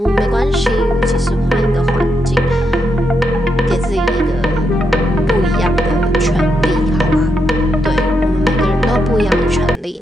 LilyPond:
<<
  \new Staff \with { instrumentName = "Synth arpeggio sound" } { \time 4/4 \key f \minor \tempo 4 = 123 f'16 f''16 r16 aes''16 f'16 r16 f'16 f''16 r16 aes''16 f'16 r16 f'16 f''16 r16 aes''16 | f'16 r16 f'16 f''16 r16 aes''16 f'16 r16 f'16 f''16 r16 aes''16 f'16 r16 f'16 f''16 | r16 ees''16 ees'16 r16 ees'16 bes'16 r16 ees''16 ees'16 r16 ees'16 bes'16 r16 ees''16 ees'16 r16 | ees'16 bes'16 r16 ees''16 ees'16 r16 ees'16 bes'16 r16 ees''16 ees'16 r16 ees'16 bes'16 r16 ees''16 |
ees'16 r16 ees'16 ees''16 r16 aes''16 ees'16 r16 ees'16 ees''16 r16 aes''16 ees'16 r16 ees'16 ees''16 | }
  \new Staff \with { instrumentName = "Analog polysynth" } { \time 4/4 \key f \minor g'4. bes'4. aes'4~ | aes'4 bes'2. | f'4. g'4. f'4~ | f'4 ees'2. |
ees'4. g'4. f'4 | }
  \new Staff \with { instrumentName = "Analog synth pad" } { \clef bass \time 4/4 \key f \minor <c aes f'>1~ | <c aes f'>1 | <ees g f'>1~ | <ees g f'>1 |
<c aes ees'>1 | }
  \new Staff \with { instrumentName = "Detuned saw bass" } { \clef bass \time 4/4 \key f \minor f,,1~ | f,,1 | f,,1~ | f,,1 |
f,,1 | }
  \new DrumStaff \with { instrumentName = "Drums" } \drummode { \time 4/4 r16 ss8. r16 ss8. ss4 ss8. ss16 | r8. ss16 r8 ss8 r8 ss8 r16 ss8. | r16 ss8. ss4 ss8. ss16 r8. ss16 | r8 ss8 r8 ss8 r16 ss8. r16 ss8. |
r16 ss8. r16 ss8. ss4 ss8. ss16 | }
>>